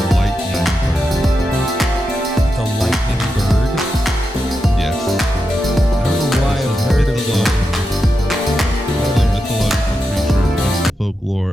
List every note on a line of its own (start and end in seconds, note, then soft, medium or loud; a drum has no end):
0.00 4.65 G4 medium
0.00 0.10 D5 loud
0.00 4.65 A5 medium
0.10 0.23 F1 medium
0.10 0.40 F5 loud
0.10 kick loud
0.10 tambourine medium
0.10 cabasa soft
0.25 tambourine soft
0.25 cabasa soft
0.38 0.91 E5 loud
0.38 open hi-hat loud
0.38 high conga medium
0.38 cabasa medium
0.54 0.65 F2 loud
0.54 tambourine medium
0.54 high bongo soft
0.54 cabasa soft
0.67 kick loud
0.67 clap loud
0.67 tambourine medium
0.67 cabasa soft
0.82 1.05 C2 medium
0.82 tambourine soft
0.82 low conga medium
0.82 cabasa soft
0.95 2.05 C4 medium
0.95 2.06 F4 medium
0.95 2.06 G4 medium
0.95 2.06 A4 medium
0.95 1.48 D5 medium
0.95 2.06 E5 loud
0.95 open hi-hat medium
0.95 cabasa medium
1.11 1.33 F1 medium
1.11 tambourine medium
1.11 cabasa soft
1.23 kick loud
1.23 tambourine medium
1.23 cabasa medium
1.39 1.50 F1 medium
1.39 tambourine soft
1.39 high bongo medium
1.39 cabasa soft
1.51 1.64 C2 loud
1.51 1.81 E5 loud
1.51 open hi-hat loud
1.51 low conga medium
1.51 cabasa medium
1.68 tambourine medium
1.68 high conga medium
1.68 cabasa soft
1.79 2.09 F5 loud
1.79 kick loud
1.79 clap loud
1.79 tambourine medium
1.79 cabasa medium
1.95 tambourine soft
1.95 high bongo medium
1.95 cabasa soft
2.08 2.34 C4 medium
2.08 2.34 F4 medium
2.08 2.34 G4 medium
2.08 2.34 A4 medium
2.08 2.38 D5 medium
2.08 2.34 E5 loud
2.08 open hi-hat medium
2.08 high conga medium
2.08 cabasa loud
2.24 tambourine medium
2.24 high bongo soft
2.24 cabasa soft
2.36 2.49 F1 medium
2.36 4.02 E5 medium
2.36 kick loud
2.36 tambourine medium
2.36 cabasa medium
2.52 tambourine soft
2.52 cabasa soft
2.65 open hi-hat loud
2.65 high conga medium
2.65 cabasa medium
2.80 2.91 F2 loud
2.80 tambourine medium
2.80 high bongo soft
2.80 cabasa soft
2.93 kick loud
2.93 clap loud
2.93 tambourine medium
2.93 cabasa medium
3.09 3.31 C2 medium
3.09 tambourine soft
3.09 low conga medium
3.09 cabasa soft
3.21 3.62 C4 medium
3.21 3.62 F4 medium
3.21 3.62 G4 medium
3.21 3.62 A4 medium
3.21 3.62 E5 medium
3.21 clap medium
3.21 open hi-hat medium
3.21 high conga medium
3.21 cabasa medium
3.37 3.60 F1 medium
3.37 tambourine medium
3.37 cabasa soft
3.50 kick loud
3.50 tambourine medium
3.50 cabasa medium
3.65 3.91 C4 medium
3.65 3.91 F4 medium
3.65 3.91 G4 medium
3.65 3.91 A4 medium
3.65 3.91 E5 loud
3.65 tambourine soft
3.65 cabasa soft
3.78 clap medium
3.78 open hi-hat loud
3.78 high bongo medium
3.78 low conga medium
3.78 cabasa loud
3.93 4.09 C4 medium
3.93 4.09 F4 medium
3.93 4.09 G4 medium
3.93 4.09 A4 medium
3.93 4.09 F5 medium
3.93 kick medium
3.93 tambourine medium
3.93 high conga medium
3.93 cabasa soft
4.07 kick loud
4.07 clap loud
4.07 tambourine medium
4.22 tambourine soft
4.22 cabasa soft
4.34 4.58 C2 medium
4.34 5.45 A#3 medium
4.34 5.45 F4 medium
4.34 5.46 G4 medium
4.34 5.46 A4 medium
4.34 5.46 D5 medium
4.34 open hi-hat medium
4.34 high bongo medium
4.34 high conga medium
4.34 cabasa medium
4.50 tambourine medium
4.50 high bongo soft
4.50 cabasa soft
4.63 4.76 G1 loud
4.63 10.90 D4 medium
4.63 10.90 D5 medium
4.63 4.93 F5 loud
4.63 kick loud
4.63 tambourine medium
4.63 cabasa medium
4.79 tambourine soft
4.79 cabasa soft
4.91 5.50 E5 loud
4.91 open hi-hat loud
4.91 high conga medium
4.91 cabasa medium
5.07 5.18 G2 loud
5.07 tambourine medium
5.07 high bongo soft
5.07 cabasa soft
5.20 kick loud
5.20 clap loud
5.20 tambourine medium
5.35 5.58 F1 medium
5.35 tambourine soft
5.35 low conga medium
5.35 cabasa soft
5.48 6.58 A#3 loud
5.48 6.58 F4 medium
5.48 6.59 G4 medium
5.48 6.59 A4 medium
5.48 6.36 D5 loud
5.48 6.59 D5 loud
5.48 open hi-hat medium
5.48 cabasa medium
5.63 5.86 G1 medium
5.63 tambourine medium
5.63 cabasa soft
5.77 kick loud
5.77 tambourine medium
5.77 cabasa medium
5.92 6.03 G1 medium
5.92 tambourine soft
5.92 high bongo medium
5.92 cabasa soft
6.05 6.17 F2 loud
6.05 open hi-hat loud
6.05 low conga medium
6.05 cabasa medium
6.20 tambourine medium
6.20 high conga medium
6.20 cabasa soft
6.33 6.92 C5 medium
6.33 kick loud
6.33 clap loud
6.33 tambourine soft
6.33 cabasa soft
6.48 tambourine soft
6.48 high bongo medium
6.48 cabasa soft
6.62 6.87 A#3 medium
6.62 6.87 F4 medium
6.62 6.87 G4 medium
6.62 6.87 A4 medium
6.62 6.87 D5 loud
6.62 open hi-hat medium
6.62 high conga medium
6.62 cabasa medium
6.77 tambourine medium
6.77 high bongo soft
6.77 cabasa soft
6.89 7.02 G1 loud
6.89 7.19 A#4 loud
6.89 kick loud
6.89 tambourine medium
6.89 cabasa soft
7.05 tambourine soft
7.05 cabasa soft
7.18 7.77 A4 medium
7.18 open hi-hat loud
7.18 high conga medium
7.18 cabasa medium
7.33 7.44 G2 loud
7.33 tambourine medium
7.33 high bongo medium
7.33 cabasa soft
7.46 kick loud
7.46 clap loud
7.46 tambourine medium
7.61 7.84 F1 medium
7.61 tambourine soft
7.61 low conga medium
7.61 cabasa soft
7.74 8.15 A#3 medium
7.74 8.15 F4 medium
7.74 8.15 G4 medium
7.74 8.84 G4 medium
7.74 8.15 A4 medium
7.74 8.15 D5 medium
7.74 clap medium
7.74 open hi-hat medium
7.74 cabasa medium
7.90 8.13 G1 medium
7.90 tambourine medium
7.90 cabasa soft
8.02 kick loud
8.02 tambourine soft
8.02 cabasa medium
8.18 8.29 G1 loud
8.18 9.15 A#3 medium
8.18 9.15 F4 medium
8.18 9.15 G4 medium
8.18 9.15 A4 medium
8.18 9.16 D5 loud
8.18 tambourine soft
8.18 cabasa soft
8.31 clap medium
8.31 open hi-hat loud
8.31 high bongo medium
8.31 low conga medium
8.31 cabasa medium
8.46 8.57 D2 medium
8.46 tambourine medium
8.46 high conga medium
8.46 cabasa soft
8.60 8.72 E2 medium
8.60 kick loud
8.60 clap loud
8.60 tambourine medium
8.75 tambourine soft
8.75 cabasa soft
8.87 9.11 D2 loud
8.87 open hi-hat loud
8.87 high bongo medium
8.87 high conga medium
8.87 cabasa medium
9.03 tambourine medium
9.03 high bongo soft
9.03 cabasa soft
9.16 9.29 D2 loud
9.16 9.46 F5 loud
9.16 kick loud
9.16 tambourine medium
9.16 cabasa soft
9.31 tambourine soft
9.31 cabasa soft
9.44 10.03 E5 loud
9.44 open hi-hat loud
9.44 high conga medium
9.44 cabasa medium
9.60 9.71 D1 loud
9.60 tambourine medium
9.60 high bongo soft
9.60 cabasa soft
9.72 kick loud
9.72 clap loud
9.72 tambourine medium
9.87 10.11 C2 medium
9.87 tambourine soft
9.87 low conga medium
9.87 cabasa soft
10.00 10.90 C4 medium
10.00 10.90 E4 medium
10.00 10.90 F4 medium
10.00 10.90 A4 medium
10.00 10.54 D5 medium
10.00 10.90 D5 loud
10.00 open hi-hat loud
10.00 cabasa medium
10.16 10.39 D2 medium
10.16 tambourine medium
10.16 cabasa soft
10.29 kick loud
10.29 tambourine soft
10.29 cabasa soft
10.44 10.55 D2 medium
10.44 tambourine soft
10.44 high bongo medium
10.44 cabasa soft
10.57 10.70 C2 loud
10.57 open hi-hat loud
10.57 low conga medium
10.57 cabasa medium
10.72 tambourine medium
10.72 high conga medium
10.72 cabasa soft
10.86 10.90 C5 medium
10.86 kick loud
10.86 clap loud
10.86 tambourine soft
10.86 cabasa soft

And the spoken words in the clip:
lightning bird? The lightning bird. Yes, I don't know why This I've heard of the mythological, lightning. Go a ahead. mythological creature in the folklore